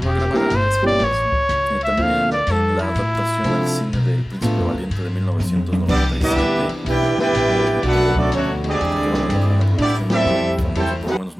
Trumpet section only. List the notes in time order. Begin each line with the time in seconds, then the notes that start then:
5.90 B3 E4 G4 D5
6.23 D4 G4 B4 E5
6.88 E4 B4 D5 G5
7.20 E4 B4 D5 G5
7.87 D4 A4 B4 F#5
8.18 B3 F#4 A4 D5
8.35 A3 D4 F#4 C#5
8.68 C4 G4 G#4 D5
9.81 B3 E4 G4 D5
10.12 C4 G4 A4 E5
10.77 E4 A4 C5 G5
11.09 E4 A4 C5 G5